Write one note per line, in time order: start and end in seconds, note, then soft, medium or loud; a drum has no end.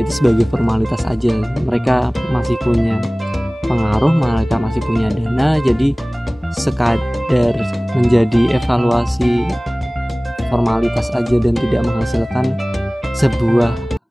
0.00 0.16 C2 medium
0.00 1.83 A4 medium
0.10 0.27 D4 medium
0.10 0.23 C5 medium
0.10 closed hi-hat medium
0.25 0.48 C2 medium
0.25 0.37 F5 medium
0.25 cross-stick medium
0.25 closed hi-hat soft
0.40 0.57 D4 medium
0.40 kick medium
0.40 closed hi-hat soft
0.55 0.89 C2 medium
0.55 0.67 F5 medium
0.69 0.86 C4 medium
0.69 closed hi-hat soft
0.85 0.96 C5 medium
0.85 closed hi-hat soft
0.98 1.22 A#1 medium
0.98 1.15 C4 medium
0.98 1.11 F4 medium
0.98 kick medium
0.98 closed hi-hat soft
1.27 1.62 A#1 medium
1.27 1.45 E4 medium
1.27 1.40 D5 medium
1.27 cross-stick medium
1.27 closed hi-hat soft
1.43 1.54 F5 medium
1.43 closed hi-hat soft
1.56 1.73 D4 medium
1.56 kick medium
1.56 cross-stick medium
1.56 closed hi-hat soft
1.72 1.83 A#2 medium
1.72 1.84 F5 medium
1.86 2.10 A#1 loud
1.86 2.03 C4 medium
1.86 1.98 D5 medium
1.86 closed hi-hat soft
2.02 kick medium
2.02 closed hi-hat medium
2.15 2.51 C2 loud
2.15 2.32 C4 medium
2.15 2.28 E4 loud
2.15 2.71 C5 loud
2.15 kick medium
2.15 cross-stick medium
2.15 closed hi-hat soft
2.31 2.42 G4 medium
2.45 2.58 C5 medium
2.45 muted steel-string acoustic guitar stroke medium
2.45 closed hi-hat medium
2.61 2.84 C2 medium
2.61 2.73 E5 medium
2.61 cross-stick medium
2.61 closed hi-hat medium
2.74 2.91 D4 medium
2.74 3.18 E5 loud
2.74 kick medium
2.74 closed hi-hat medium
2.90 3.47 G2 medium
2.90 3.02 E5 medium
3.03 3.20 C4 medium
3.03 cross-stick medium
3.03 closed hi-hat medium
3.19 3.31 C5 medium
3.19 3.66 D5 loud
3.19 closed hi-hat medium
3.34 3.50 C4 medium
3.34 3.46 E4 medium
3.34 kick medium
3.34 closed hi-hat medium
3.63 3.97 C2 medium
3.63 3.80 E4 medium
3.63 3.75 C5 medium
3.63 cross-stick medium
3.63 closed hi-hat medium
3.68 3.93 C5 medium
3.77 3.89 E5 medium
3.77 closed hi-hat medium
3.92 4.10 D4 medium
3.92 4.25 C5 medium
3.92 kick medium
3.92 cross-stick medium
3.92 closed hi-hat soft
4.07 4.19 C3 medium
4.07 4.19 E5 medium
4.22 4.45 C2 medium
4.22 4.39 C4 medium
4.22 5.96 A4 medium
4.22 4.34 C5 medium
4.22 closed hi-hat medium
4.37 kick medium
4.37 closed hi-hat medium
4.51 4.86 C2 loud
4.51 4.67 C4 medium
4.51 4.63 F4 medium
4.51 kick medium
4.51 cross-stick medium
4.51 closed hi-hat soft
4.66 4.78 A4 medium
4.81 4.98 D4 medium
4.81 4.93 C5 medium
4.81 closed hi-hat medium
4.95 5.18 C2 medium
4.95 5.07 F5 medium
4.95 cross-stick medium
4.95 closed hi-hat soft
5.10 5.27 D4 medium
5.10 kick medium
5.10 closed hi-hat medium
5.25 5.59 C2 medium
5.25 5.37 F5 medium
5.39 5.56 C4 medium
5.39 closed hi-hat soft
5.54 5.67 C5 medium
5.54 closed hi-hat soft
5.67 5.92 A#1 loud
5.67 5.84 C4 medium
5.67 5.81 F4 medium
5.67 kick medium
5.67 closed hi-hat soft
5.98 6.32 A#1 medium
5.98 6.15 E4 medium
5.98 6.11 D5 medium
5.98 cross-stick medium
5.98 closed hi-hat soft
6.13 6.25 F5 medium
6.13 closed hi-hat soft
6.27 6.44 D4 medium
6.27 kick medium
6.27 cross-stick medium
6.27 closed hi-hat soft
6.42 6.56 E2 medium
6.42 6.55 F5 medium
6.56 6.70 D2 medium
6.56 6.74 C4 medium
6.56 6.69 D5 medium
6.56 closed hi-hat soft
6.71 6.85 C2 medium
6.71 closed hi-hat medium
6.86 7.21 C2 medium
6.86 7.03 C4 medium
6.86 6.98 E4 medium
6.86 7.42 C5 medium
6.86 kick medium
6.86 cross-stick medium
6.86 closed hi-hat soft
7.01 7.13 G4 medium
7.14 7.31 D4 medium
7.14 7.28 C5 medium
7.14 closed hi-hat medium
7.29 7.54 C2 medium
7.29 7.42 E5 medium
7.29 cross-stick medium
7.29 closed hi-hat soft
7.43 7.60 D4 medium
7.43 kick medium
7.43 closed hi-hat soft
7.48 7.92 E5 medium
7.60 8.17 G2 medium
7.60 7.72 E5 medium
7.73 7.91 C4 medium
7.73 cross-stick medium
7.73 closed hi-hat soft
7.88 8.01 C5 medium
7.88 closed hi-hat medium
7.92 8.35 F5 medium
8.03 8.20 C4 medium
8.03 8.16 E4 medium
8.03 kick medium
8.03 closed hi-hat soft
8.33 8.68 C2 medium
8.33 8.50 E4 medium
8.33 8.46 C5 medium
8.33 9.23 G5 loud
8.33 cross-stick medium
8.33 closed hi-hat medium
8.48 8.60 E5 medium
8.48 closed hi-hat medium
8.62 8.79 D4 medium
8.62 kick medium
8.62 cross-stick medium
8.62 closed hi-hat medium
8.77 8.88 C3 medium
8.77 8.90 E5 medium
8.91 9.16 C2 loud
8.91 9.08 C4 medium
8.91 9.05 C5 medium
8.91 closed hi-hat medium
9.07 kick medium
9.07 closed hi-hat medium
9.21 9.56 C2 loud
9.21 9.37 C4 medium
9.21 9.34 F4 medium
9.21 9.52 G5 loud
9.21 kick medium
9.21 cross-stick medium
9.21 closed hi-hat medium
9.38 9.49 A4 medium
9.49 9.66 D4 medium
9.49 9.64 C5 medium
9.49 9.81 F5 medium
9.49 closed hi-hat medium
9.66 9.89 C2 loud
9.66 9.78 F5 medium
9.66 cross-stick medium
9.66 closed hi-hat soft
9.81 10.36 F5 medium
9.81 kick medium
9.81 closed hi-hat medium
9.95 10.29 C2 medium
9.95 10.07 F5 medium
10.09 10.26 C4 medium
10.09 closed hi-hat soft
10.25 10.37 C5 medium
10.25 closed hi-hat medium
10.38 10.62 A#1 loud
10.38 10.55 C4 medium
10.38 10.51 F4 medium
10.38 10.82 E5 medium
10.38 kick medium
10.38 closed hi-hat soft
10.66 11.03 A#1 medium
10.66 10.83 E4 medium
10.66 10.80 D5 medium
10.66 cross-stick medium
10.66 closed hi-hat soft
10.83 11.24 D5 medium
10.83 10.96 F5 medium
10.83 closed hi-hat medium
10.96 11.13 D4 medium
10.96 kick medium
10.96 cross-stick medium
10.96 closed hi-hat soft
11.13 11.24 A#2 medium
11.13 11.25 F5 medium
11.26 11.51 A#1 medium
11.26 11.43 C4 medium
11.26 11.39 D5 medium
11.26 closed hi-hat medium
11.42 kick medium
11.42 closed hi-hat medium
11.56 11.91 C2 medium
11.56 11.73 C4 loud
11.56 11.69 G4 medium
11.56 12.14 C5 loud
11.56 kick medium
11.56 cross-stick medium
11.56 closed hi-hat soft
11.72 11.83 C5 medium
11.84 12.01 D4 medium
11.84 11.98 E5 medium
11.84 closed hi-hat soft
12.00 12.23 C2 loud
12.00 12.13 G5 medium
12.00 cross-stick medium
12.00 closed hi-hat soft
12.14 12.31 D4 medium
12.14 12.56 E5 loud
12.14 kick medium
12.14 closed hi-hat soft
12.30 12.87 G2 medium
12.30 12.42 G5 medium
12.44 12.61 C4 medium
12.44 cross-stick medium
12.44 closed hi-hat soft
12.59 13.03 D5 medium
12.59 12.71 E5 medium
12.59 closed hi-hat soft
12.74 12.86 G4 medium
12.74 muted steel-string acoustic guitar stroke medium
12.74 kick medium
12.74 closed hi-hat soft
13.03 13.38 C2 medium
13.03 13.20 E4 medium
13.03 13.29 C5 medium
13.03 13.15 E5 medium
13.03 cross-stick medium
13.03 closed hi-hat medium
13.19 13.30 G5 medium
13.19 closed hi-hat medium
13.30 13.49 D4 medium
13.30 13.62 C5 medium
13.30 kick medium
13.30 cross-stick medium
13.30 closed hi-hat soft
13.48 13.59 C3 medium
13.48 13.59 G5 medium
13.60 13.85 C2 loud
13.60 13.78 C4 medium
13.60 13.97 A4 medium
13.60 13.74 E5 medium
13.60 closed hi-hat medium
13.77 kick medium
13.77 closed hi-hat medium
13.91 13.97 C2 loud
13.91 13.97 C4 medium
13.91 13.97 A4 medium
13.91 kick medium
13.91 cross-stick medium
13.91 closed hi-hat soft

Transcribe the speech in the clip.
itu sebagai formalitas aja. Mereka masih punya pengaruh mereka masih punya dana. Jadi sekadar menjadi evaluasi formalitas aja dan tidak menghasilkan sebuah